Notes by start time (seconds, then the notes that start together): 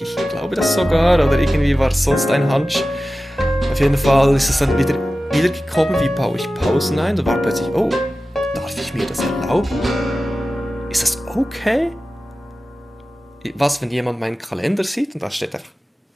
Already playing: A#1 A#4
0.17 C#5, snare, hi-hat pedal
0.59 G#1 G#3 C4 C#4 F4 D#5
0.81 F1, brush sweep
1.27 C#5
1.46 snare, hi-hat pedal
2.10 A#1 G#3 C4 C#4 F4 C5, brush sweep
2.75 C#5, snare, hi-hat pedal
3.38 F1 C5, high tom
3.61 snare
3.82 floor tom
4.03 G#3 C4 C#4 G4, snare, hi-hat pedal
4.47 kick, crash
4.67 D#2 F#3 A#3 C#4 F4 A#4, brush sweep
5.30 C#5, snare, hi-hat pedal
5.74 D#5, snare
5.94 A#1 C#5, brush sweep
6.39 G#4
6.60 F2 F#3 A#3 C#4 F4, snare, hi-hat pedal
7.26 A#1 G3 C4 C#4 F4 A#4, brush sweep
7.90 C5, snare, hi-hat pedal
8.36 C#5
8.54 F1
8.77 snare
8.98 snare
9.18 G3 C4 C#4 F4, snare, hi-hat pedal
9.63 kick, crash
9.71 A#2
9.79 G3
9.83 A#1 A#4, snare, crash
9.88 C4
9.96 C#4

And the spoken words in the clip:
Ich glaube das sogar. Oder irgendwie war es sonst ein Hunch. Auf jeden Fall ist es dann wieder, wieder gekommen, wie baue ich Pausen ein. Da war plötzlich, oh, darf ich mir das erlauben? Ist das okay? was, wenn jemand meinen Kalender sieht und da steht einfach